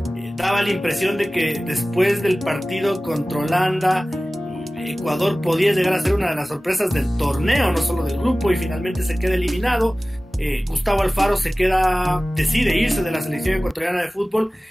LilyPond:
<<
  \new Staff \with { instrumentName = "Grand piano" } { \time 4/4 \key bes \minor \tempo 4 = 140 bes,4 bes8 des'8 f'8 des'8 bes8 f8 | bes,4 bes8 des'8 f'8 des'8 bes8 f8 | ees4 bes8 ees'8 f'8 ees'8 bes8 ges8 | ees4 bes8 ees'2~ ees'8 |
bes,4 bes8 des'8 f'8 des'8 bes8 f8 | r1 | r1 | ees4 bes8 ees'8 f'8 ees'8 bes8 ges8 | }
  \new Staff \with { instrumentName = "808-style bass" } { \clef bass \time 4/4 \key bes \minor r1 | r1 | r1 | r1 |
bes,,8. des,8. des,2~ des,8~ | des,8 r16 bes,,2. r16 | ees,,4. ees,,2~ ees,,8~ | ees,,8 r16 ees,,4. r4 ees,,8 ees,16 | }
  \new DrumStaff \with { instrumentName = "Drums" } \drummode { \time 4/4 hh8. hh16 hh8 hh8 hh8. hh16 r8 hh8 | hh8. hh16 hh16 hh16 hh8 hh8. hh16 r16 hh8. | hh8. hh16 hh8 hh8 hh8. hh16 r8 hh8 | hh8. hh16 hh8 hh8 <bd sn>4 r4 |
<cymc hh>8. hh16 hh8 hh8 <hh sn>8. hh16 r8 hh8 | hh8. hh16 hh32 hh32 hh32 hh32 hh8 <hh sn>8. hh16 r16 hh8. | hh8. hh16 hh8 hh8 <hh sn>8. hh16 r8 hh8 | hh8. hh16 \tuplet 3/2 { hh16 hh16 hh16 hh16 r16 r16 } <hh sn>8. hh16 r16 hh8. | }
>>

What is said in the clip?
Eh, daba la impresión de que después del partido contra Holanda, Ecuador podía llegar a ser una de las sorpresas del torneo, no solo del grupo, y finalmente se queda eliminado. Eh, Gustavo Alfaro se queda, decide irse de la selección ecuatoriana de fútbol.